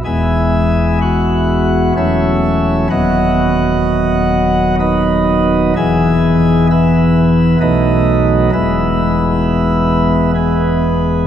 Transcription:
<<
  \new Staff \with { instrumentName = "Pipe organ" } { \time 3/4 \key e \major \tempo 4 = 64 <gis' e'' gis''>4 <fis' fis''>4 <e' cis'' e''>4 | <fis' dis'' fis''>2 <dis' b' dis''>4 | <gis' e'' gis''>4 <e' b' e''>4 <dis' b' dis''>4 | <e' b' e''>2 <b gis' b'>4 | }
  \new Staff \with { instrumentName = "Pipe organ" } { \clef bass \time 3/4 \key e \major <e,, e, gis b e'>2 <e,, e, fis a cis'>4 | <dis,, dis, fis b>2. | <e,, e, e b>2 <b,, b, fis a b>4 | <e,, e, e gis b>2. | }
>>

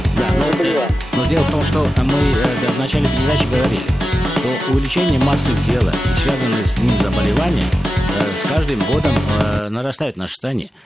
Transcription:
<<
  \new Staff \with { instrumentName = "Overdriven electric guitar" } { \time 4/4 \key fis \minor \tempo 4 = 125 r16 fis8 e16 a16 a16 fis16 r8 e'16 r16 cis'16 r16 e16 r8 | r16 fis8 e16 a16 a16 fis16 r8 e'16 fis16 e'16 r16 a16 r8 | r16 fis8 e16 a16 a16 fis16 r8 e'16 r16 cis'16 r16 e16 r8 | r16 fis8 e16 a16 a16 fis16 r8 e'16 r16 cis'16 r16 e16 r8 |
r16 fis8 e16 a16 a16 fis16 r8 e'16 r16 cis'16 r16 e16 r8 | }
  \new Staff \with { instrumentName = "Fingered electric bass" } { \clef bass \time 4/4 \key fis \minor fis,,16 r16 e,,16 r4. r16 e,,16 fis,,4 r16 | fis,,16 r16 e,,16 r4 r16 b,,8 fis,,8. r16 b,,16 r16 | fis,,16 r16 e,,16 r4. r16 e,,16 fis,,4 r16 | fis,,16 r16 e,,16 r4 r16 b,,4.~ b,,16 r16 |
fis,,16 r16 e,,16 r4. r16 e,,16 fis,,4 r16 | }
  \new DrumStaff \with { instrumentName = "Drums" } \drummode { \time 4/4 <hh bd cymr>16 <hh sn>16 <hh bd cymr>16 <hh sn>16 <hh cymr sn>16 hh16 <hh cymr>16 <hh bd>16 <hh cymr>16 sn16 <hh cymr>16 <hh sn>16 <hh cymr sn>16 <hh sn>16 <hh cymr sn>16 <hh sn>16 | <hh bd cymr>16 <hh sn>16 <hh hho bd>16 <hh bd>16 <hh cymr sn>16 <hh sn>16 <hh cymr sn>16 hh16 <hh cymr>16 sn16 <hh cymr>16 hh16 <hh cymr sn>16 <hh sn>16 <hh cymr sn>16 <hh sn>16 | <hh bd cymr>16 <hh sn>16 <hh bd cymr>16 <hh sn>16 <hh cymr sn>16 hh16 <hh cymr>16 <hh bd>16 <hh cymr>16 sn16 <hh cymr>16 <hh sn>16 <hh cymr sn>16 <hh sn>16 <hh cymr sn>16 <hh sn>16 | <hh bd cymr>16 <hh sn>16 <hh hho bd>16 <hh bd>16 <hh cymr sn>16 <hh sn>16 <hh cymr sn>16 <hh bd>16 <hh cymr>16 sn16 <hh cymr sn>16 <hh sn>16 <hh cymr sn>16 <hh cymr sn>16 <hh sn>16 <hh cymr sn>16 |
<hh bd cymr>16 <hh sn>16 <hh bd cymr>16 <hh sn>16 <hh cymr sn>16 hh16 <hh cymr sn>16 <hh bd>16 <hh cymr>16 sn16 <hh cymr>16 <hh sn>16 <hh cymr sn>16 <hh sn>16 <hh cymr sn>16 <hh sn>16 | }
>>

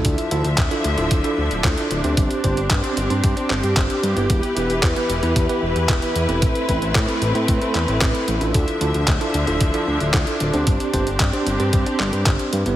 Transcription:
<<
  \new Staff \with { instrumentName = "Tine electric piano" } { \time 4/4 \key d \dorian \tempo 4 = 113 <d' e' f' a'>8 <d' e' f' a'>16 r8 <d' e' f' a'>16 r16 <d' e' f' a'>8 <d' e' f' a'>16 r8 <d' e' f' a'>8. <c' d' g' c''>16~ | <c' d' g' c''>8 <c' d' g' c''>16 r8 <c' d' g' c''>16 r16 <c' d' g' c''>8 <c' d' g' c''>16 r8 <c' d' g' c''>8. <b e' g' b'>16~ | <b e' g' b'>8 <b e' g' b'>16 r8 <b e' g' b'>16 r16 <b e' g' b'>8 <b e' g' b'>16 r8 <b e' g' b'>8. <c' e' a' b'>16~ | <c' e' a' b'>8 <c' e' a' b'>16 r8 <c' e' a' b'>16 r16 <c' e' a' b'>8 <c' e' a' b'>16 r8 <c' e' a' b'>8. <d' e' f' a'>16~ |
<d' e' f' a'>8 <d' e' f' a'>16 r8 <d' e' f' a'>16 r16 <d' e' f' a'>8 <d' e' f' a'>16 r8 <d' e' f' a'>8. <c' d' g' c''>16~ | <c' d' g' c''>8 <c' d' g' c''>16 r8 <c' d' g' c''>16 r16 <c' d' g' c''>8 <c' d' g' c''>16 r8 <c' d' g' c''>8. <b e' g' b'>16 | }
  \new Staff \with { instrumentName = "String section" } { \time 4/4 \key d \dorian << { <d f e''>1 | g'1 | <e b'>1 | <a c'>1 |
<d f e''>1 | g'1 | } \\ { d'1 | c'1 | e'1~ | e'1 |
d'1 | c'1 | } >> }
  \new Staff \with { instrumentName = "Analog synth bass" } { \clef bass \time 4/4 \key d \dorian d,16 r16 d,16 d,16 d,,16 r16 d,16 d,,16 d,,16 r16 d,16 d,,16 d,16 r16 d,,16 d,16 | g,,16 r16 g,,16 g,,16 g,16 r16 g,,16 g,16 g,16 r16 g,,16 g,16 g,,16 r16 g,16 g,,16 | e,,16 r16 e,,16 e,,16 e,16 r16 e,,16 e,16 e,16 r16 e,,16 e,16 e,,16 r16 e,16 e,,16 | a,,16 r16 a,,16 a,,16 a,16 r16 a,,16 a,16 a,16 r16 e,16 a,,16 a,,16 r16 a,,16 a,,16 |
d,16 r16 d,16 d,16 d,,16 r16 d,16 d,,16 d,,16 r16 d,16 d,,16 d,16 r16 d,,16 d,16 | g,,16 r16 g,,16 g,,16 g,16 r16 g,,16 g,16 g,16 r16 g,,16 g,16 g,,16 r16 g,16 g,,16 | }
  \new DrumStaff \with { instrumentName = "Drums" } \drummode { \time 4/4 <hh bd>16 hh16 hh16 hh16 <hc hh bd>16 hh16 hh16 hh16 <hh bd>16 hh8 hh16 <hc hh bd>16 hh16 hh16 hh16 | <hh bd>16 hh16 <hh bd>16 hh16 <hc hh bd>16 hh16 hh16 hh16 <hh bd>16 hh16 hc16 hh16 <hc hh bd>16 hh16 hh16 hh16 | <hh bd>16 hh16 hh16 hh16 <hc hh bd>16 hh16 hh16 hh16 <hh bd>16 hh8 hh16 <hc hh bd>16 hh16 hh16 hh16 | <hh bd>16 hh16 <hh bd>16 hh16 <hc hh bd>16 hh16 hh16 hh16 <hh bd>16 hh16 <hc hh>16 hh16 <hc hh bd>16 hh16 hh16 hh16 |
<hh bd>16 hh16 hh16 hh16 <hc hh bd>16 hh16 hh16 hh16 <hh bd>16 hh8 hh16 <hc hh bd>16 hh16 hh16 hh16 | <hh bd>16 hh16 <hh bd>16 hh16 <hc hh bd>16 hh16 hh16 hh16 <hh bd>16 hh16 hc16 hh16 <hc hh bd>16 hh16 hh16 hh16 | }
>>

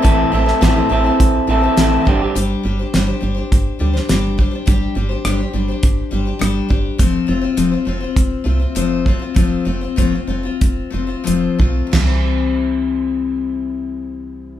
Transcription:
<<
  \new Staff \with { instrumentName = "Steel-string acoustic guitar" } { \time 4/4 \key c \major \tempo 4 = 103 <a, e a c' e' c''>8 <a c' e' c''>16 <a c' e' c''>16 <a, e a c' e' c''>16 <a c' e' c''>16 <a c' e' c''>16 <a c' e' c''>8. <a c' e' c''>16 <a c' e' c''>16 <a, e a c' e' c''>8 <g d' g' c''>8 | <g d' g' c''>8 <g d' g' c''>16 <d' g' c''>16 <g d' g' c''>16 <d' g' c''>16 <g d' g' c''>16 <d' g' c''>8. <g d' g' c''>16 <d' g' c''>16 <g d' g' c''>8 <g d' g' c''>16 <d' g' c''>16 | <g d' g' c''>8 <g d' g' c''>16 <d' g' c''>16 <g d' g' c''>16 <d' g' c''>16 <g d' g' c''>16 <d' g' c''>8. <g d' g' c''>16 <d' g' c''>16 <g d' g' c''>8 <g d' g' c''>8 | <f a c' f' c''>8 <a c' f' c''>16 <c' f' c''>16 <f a c' f' c''>16 <c' f' c''>16 <a c' f' c''>16 <c' f' c''>8. <a c' f' c''>16 <c' f' c''>16 <f a c' f' c''>8 <a c' f' c''>16 <c' f' c''>16 |
<f a c' f' c''>8 <a c' f' c''>16 <c' f' c''>16 <f a c' f' c''>16 <c' f' c''>16 <a c' f' c''>16 <c' f' c''>8. <a c' f' c''>16 <c' f' c''>16 <f a c' f' c''>8 <a c' f' c''>8 | <c e g c' e' c''>1 | }
  \new Staff \with { instrumentName = "Clean electric guitar" } { \time 4/4 \key c \major <a, e c' e' a'>8 <e c' e' a'>16 <c' e' a'>16 <a, e c' e' a'>16 <c' e' a'>16 <e c' e' a'>16 <c' e' a'>8. <e c' e' a'>16 <c' e' a'>16 <a, e c' e' a'>8 <g, d g c' d' g'>16 <g c' d' g'>16 | r1 | r1 | r1 |
r1 | r1 | }
  \new Staff \with { instrumentName = "FM bass" } { \clef bass \time 4/4 \key c \major a,,8 a,,8 a,,8 a,,8 a,,8 a,,8 a,,8 g,,8 | g,,8 g,,8 g,,8 g,,8 g,,8 d,8 g,,4 | g,,8 g,,8 g,,8 g,,8 g,,8 g,,8 g,,8 g,,8 | f,,8 f,,8 f,,8 f,,8 f,,8 c,8 f,,4 |
f,,8 f,,8 f,,8 f,,8 f,,8 f,,8 f,,8 b,,8 | c,1 | }
  \new DrumStaff \with { instrumentName = "Drums" } \drummode { \time 4/4 <hh bd>8. sn16 <hh bd sn>4 <hh bd>4 <hh sn>8 bd8 | hh4 <hh sn>4 <hh bd>8. sn16 <hh sn>8 bd8 | <hh bd>4 <hh ss>4 <hh bd>4 <hh ss>8 bd8 | <hh bd>4 hh4 <hh bd>4 hh8 bd8 |
<hh bd>4 <hh bd>4 <hh bd>4 hh8 bd8 | <cymc sn tomfh>4 r4 r4 r4 | }
>>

